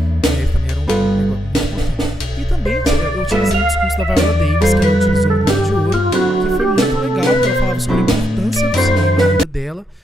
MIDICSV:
0, 0, Header, 1, 5, 480
1, 0, Start_track
1, 0, Tempo, 654664
1, 651, Time_signature, 4, 2, 24, 8
1, 6916, End_track
2, 0, Start_track
2, 0, Title_t, "Tonewheel organ"
2, 0, Program_c, 0, 16
2, 1947, Note_on_c, 0, 72, 98
2, 2089, Note_off_c, 0, 72, 0
2, 2103, Note_on_c, 0, 74, 82
2, 2419, Note_off_c, 0, 74, 0
2, 2433, Note_on_c, 0, 76, 96
2, 2572, Note_off_c, 0, 76, 0
2, 2597, Note_on_c, 0, 77, 114
2, 2906, Note_off_c, 0, 77, 0
2, 2930, Note_on_c, 0, 76, 80
2, 3061, Note_off_c, 0, 76, 0
2, 3074, Note_on_c, 0, 74, 92
2, 3384, Note_off_c, 0, 74, 0
2, 3399, Note_on_c, 0, 72, 92
2, 3535, Note_off_c, 0, 72, 0
2, 3548, Note_on_c, 0, 71, 73
2, 3861, Note_off_c, 0, 71, 0
2, 3886, Note_on_c, 0, 69, 91
2, 4019, Note_off_c, 0, 69, 0
2, 4030, Note_on_c, 0, 67, 74
2, 4342, Note_off_c, 0, 67, 0
2, 4353, Note_on_c, 0, 65, 76
2, 4492, Note_off_c, 0, 65, 0
2, 4509, Note_on_c, 0, 66, 86
2, 4821, Note_off_c, 0, 66, 0
2, 4837, Note_on_c, 0, 67, 86
2, 4974, Note_off_c, 0, 67, 0
2, 5001, Note_on_c, 0, 69, 81
2, 5307, Note_off_c, 0, 69, 0
2, 5328, Note_on_c, 0, 71, 85
2, 5459, Note_off_c, 0, 71, 0
2, 5475, Note_on_c, 0, 72, 93
2, 5666, Note_off_c, 0, 72, 0
2, 6277, Note_on_c, 0, 74, 105
2, 6413, Note_off_c, 0, 74, 0
2, 6436, Note_on_c, 0, 72, 96
2, 6745, Note_off_c, 0, 72, 0
2, 6745, Note_on_c, 0, 71, 99
2, 6887, Note_off_c, 0, 71, 0
2, 6916, End_track
3, 0, Start_track
3, 0, Title_t, "Hollow-body jazz guitar"
3, 0, Program_c, 1, 26
3, 0, Note_on_c, 1, 58, 66
3, 0, Note_on_c, 1, 62, 79
3, 0, Note_on_c, 1, 64, 72
3, 141, Note_off_c, 1, 58, 0
3, 141, Note_off_c, 1, 62, 0
3, 145, Note_off_c, 1, 64, 0
3, 641, Note_on_c, 1, 55, 60
3, 644, Note_on_c, 1, 59, 66
3, 648, Note_on_c, 1, 65, 68
3, 651, Note_on_c, 1, 69, 62
3, 944, Note_off_c, 1, 55, 0
3, 946, Note_off_c, 1, 59, 0
3, 948, Note_off_c, 1, 65, 0
3, 949, Note_off_c, 1, 69, 0
3, 2427, Note_on_c, 1, 55, 59
3, 2428, Note_on_c, 1, 59, 64
3, 2432, Note_on_c, 1, 69, 71
3, 2433, Note_on_c, 1, 65, 73
3, 2558, Note_off_c, 1, 55, 0
3, 2559, Note_off_c, 1, 59, 0
3, 2561, Note_off_c, 1, 69, 0
3, 2562, Note_off_c, 1, 65, 0
3, 3378, Note_on_c, 1, 55, 67
3, 3384, Note_on_c, 1, 69, 75
3, 3386, Note_on_c, 1, 65, 70
3, 3979, Note_off_c, 1, 55, 0
3, 3982, Note_off_c, 1, 69, 0
3, 3983, Note_off_c, 1, 65, 0
3, 4492, Note_on_c, 1, 54, 50
3, 4493, Note_on_c, 1, 50, 59
3, 4495, Note_on_c, 1, 60, 54
3, 4500, Note_on_c, 1, 64, 58
3, 4789, Note_off_c, 1, 54, 0
3, 4790, Note_off_c, 1, 50, 0
3, 4791, Note_off_c, 1, 60, 0
3, 4793, Note_off_c, 1, 64, 0
3, 5781, Note_on_c, 1, 50, 67
3, 5782, Note_on_c, 1, 54, 68
3, 5790, Note_on_c, 1, 64, 67
3, 5791, Note_on_c, 1, 60, 61
3, 5915, Note_off_c, 1, 50, 0
3, 5916, Note_off_c, 1, 54, 0
3, 5919, Note_off_c, 1, 64, 0
3, 5920, Note_off_c, 1, 60, 0
3, 6408, Note_on_c, 1, 50, 57
3, 6414, Note_on_c, 1, 54, 63
3, 6414, Note_on_c, 1, 60, 56
3, 6415, Note_on_c, 1, 64, 64
3, 6916, Note_off_c, 1, 50, 0
3, 6916, Note_off_c, 1, 54, 0
3, 6916, Note_off_c, 1, 60, 0
3, 6916, Note_off_c, 1, 64, 0
3, 6916, End_track
4, 0, Start_track
4, 0, Title_t, "Tonewheel organ"
4, 0, Program_c, 2, 16
4, 0, Note_on_c, 2, 40, 86
4, 152, Note_off_c, 2, 40, 0
4, 170, Note_on_c, 2, 38, 87
4, 636, Note_off_c, 2, 38, 0
4, 649, Note_on_c, 2, 31, 88
4, 1116, Note_off_c, 2, 31, 0
4, 1124, Note_on_c, 2, 33, 88
4, 1593, Note_off_c, 2, 33, 0
4, 1612, Note_on_c, 2, 35, 87
4, 2077, Note_off_c, 2, 35, 0
4, 2086, Note_on_c, 2, 36, 87
4, 2244, Note_off_c, 2, 36, 0
4, 2253, Note_on_c, 2, 35, 57
4, 2408, Note_on_c, 2, 31, 64
4, 2412, Note_off_c, 2, 35, 0
4, 2558, Note_off_c, 2, 31, 0
4, 2563, Note_on_c, 2, 38, 74
4, 3032, Note_off_c, 2, 38, 0
4, 3044, Note_on_c, 2, 40, 86
4, 3513, Note_off_c, 2, 40, 0
4, 3525, Note_on_c, 2, 41, 83
4, 3993, Note_off_c, 2, 41, 0
4, 4006, Note_on_c, 2, 43, 83
4, 4474, Note_off_c, 2, 43, 0
4, 4483, Note_on_c, 2, 50, 88
4, 4952, Note_off_c, 2, 50, 0
4, 4961, Note_on_c, 2, 48, 82
4, 5431, Note_off_c, 2, 48, 0
4, 5436, Note_on_c, 2, 47, 86
4, 5908, Note_off_c, 2, 47, 0
4, 5919, Note_on_c, 2, 45, 94
4, 6390, Note_off_c, 2, 45, 0
4, 6401, Note_on_c, 2, 42, 93
4, 6871, Note_off_c, 2, 42, 0
4, 6878, Note_on_c, 2, 38, 86
4, 6916, Note_off_c, 2, 38, 0
4, 6916, End_track
5, 0, Start_track
5, 0, Title_t, "Drums"
5, 171, Note_on_c, 9, 44, 59
5, 171, Note_on_c, 9, 51, 68
5, 172, Note_on_c, 9, 38, 65
5, 245, Note_off_c, 9, 38, 0
5, 245, Note_off_c, 9, 44, 0
5, 245, Note_off_c, 9, 51, 0
5, 505, Note_on_c, 9, 51, 44
5, 578, Note_off_c, 9, 51, 0
5, 655, Note_on_c, 9, 51, 65
5, 728, Note_off_c, 9, 51, 0
5, 1135, Note_on_c, 9, 38, 61
5, 1135, Note_on_c, 9, 44, 60
5, 1135, Note_on_c, 9, 51, 60
5, 1208, Note_off_c, 9, 44, 0
5, 1208, Note_off_c, 9, 51, 0
5, 1209, Note_off_c, 9, 38, 0
5, 1298, Note_on_c, 9, 38, 30
5, 1371, Note_off_c, 9, 38, 0
5, 1457, Note_on_c, 9, 38, 46
5, 1531, Note_off_c, 9, 38, 0
5, 1614, Note_on_c, 9, 51, 64
5, 1688, Note_off_c, 9, 51, 0
5, 2096, Note_on_c, 9, 44, 55
5, 2096, Note_on_c, 9, 51, 54
5, 2097, Note_on_c, 9, 38, 57
5, 2169, Note_off_c, 9, 44, 0
5, 2169, Note_off_c, 9, 51, 0
5, 2170, Note_off_c, 9, 38, 0
5, 2423, Note_on_c, 9, 51, 43
5, 2497, Note_off_c, 9, 51, 0
5, 2572, Note_on_c, 9, 51, 57
5, 2645, Note_off_c, 9, 51, 0
5, 3053, Note_on_c, 9, 38, 69
5, 3053, Note_on_c, 9, 44, 58
5, 3053, Note_on_c, 9, 51, 62
5, 3126, Note_off_c, 9, 44, 0
5, 3126, Note_off_c, 9, 51, 0
5, 3127, Note_off_c, 9, 38, 0
5, 3383, Note_on_c, 9, 51, 51
5, 3457, Note_off_c, 9, 51, 0
5, 3533, Note_on_c, 9, 51, 60
5, 3606, Note_off_c, 9, 51, 0
5, 4010, Note_on_c, 9, 44, 56
5, 4010, Note_on_c, 9, 51, 62
5, 4011, Note_on_c, 9, 38, 64
5, 4084, Note_off_c, 9, 44, 0
5, 4084, Note_off_c, 9, 51, 0
5, 4085, Note_off_c, 9, 38, 0
5, 4340, Note_on_c, 9, 51, 46
5, 4414, Note_off_c, 9, 51, 0
5, 4488, Note_on_c, 9, 51, 64
5, 4562, Note_off_c, 9, 51, 0
5, 4969, Note_on_c, 9, 38, 65
5, 4969, Note_on_c, 9, 44, 47
5, 4969, Note_on_c, 9, 51, 63
5, 5042, Note_off_c, 9, 44, 0
5, 5042, Note_off_c, 9, 51, 0
5, 5043, Note_off_c, 9, 38, 0
5, 5298, Note_on_c, 9, 51, 52
5, 5299, Note_on_c, 9, 38, 54
5, 5372, Note_off_c, 9, 38, 0
5, 5372, Note_off_c, 9, 51, 0
5, 5446, Note_on_c, 9, 51, 65
5, 5519, Note_off_c, 9, 51, 0
5, 5924, Note_on_c, 9, 44, 63
5, 5924, Note_on_c, 9, 51, 63
5, 5925, Note_on_c, 9, 38, 66
5, 5997, Note_off_c, 9, 44, 0
5, 5997, Note_off_c, 9, 51, 0
5, 5998, Note_off_c, 9, 38, 0
5, 6252, Note_on_c, 9, 51, 45
5, 6326, Note_off_c, 9, 51, 0
5, 6405, Note_on_c, 9, 51, 65
5, 6479, Note_off_c, 9, 51, 0
5, 6565, Note_on_c, 9, 38, 27
5, 6639, Note_off_c, 9, 38, 0
5, 6729, Note_on_c, 9, 38, 47
5, 6803, Note_off_c, 9, 38, 0
5, 6887, Note_on_c, 9, 44, 62
5, 6887, Note_on_c, 9, 51, 70
5, 6888, Note_on_c, 9, 38, 64
5, 6916, Note_off_c, 9, 38, 0
5, 6916, Note_off_c, 9, 44, 0
5, 6916, Note_off_c, 9, 51, 0
5, 6916, End_track
0, 0, End_of_file